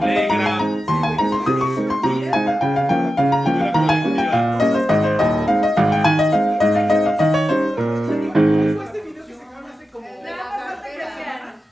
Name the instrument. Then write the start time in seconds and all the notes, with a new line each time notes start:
upright piano
0.02 G#3 C4 D#4 F5
0.16 D#5
0.30 G#2 A#5
0.46 G#5
0.59 G#3 C4 D#4 A#5
0.88 D#2 C6
1.03 G#5
1.18 G#3 C4 D#4 A#5
1.32 C6
1.46 C3 D#6
1.61 C#6
1.76 G#3 C4 D#4
1.90 C6
2.03 C3 A#5
2.33 G#3 C4 D#4 G#5
2.47 F5
2.61 C#3 G5
2.76 F5
2.89 F3 A#3 C#4 G5
3.17 C#3 F5
3.32 A#5
3.46 F3 A#3 C#4 G5
3.61 F5
3.74 D#3 A#5
3.89 G#5
4.04 G3 A#3 C#4
4.18 G5
4.32 A#2 F5
4.60 G3 A#3 C#4 D#5
4.74 C5
4.89 G#1 G#2 D#5
5.04 C5
5.19 D#1 D#2 D#5
5.48 G#3 C4 D#4 F5
5.63 D#5
5.77 G#1 G#2 F5
5.92 G5
6.04 D#3 G#5
6.19 D#5
6.32 G#3 C4 D#4 F5
6.60 G#2 D#5
6.76 F5
6.90 G#3 C4 D#4 D#5
7.06 F5
7.19 D#3 D#5
7.34 C#5
7.49 G3 C#4 D#4 C5
7.77 A#2 A#4
8.07 G3 C#4 D#4
8.35 G#2 D#3 C4 D#4 G#4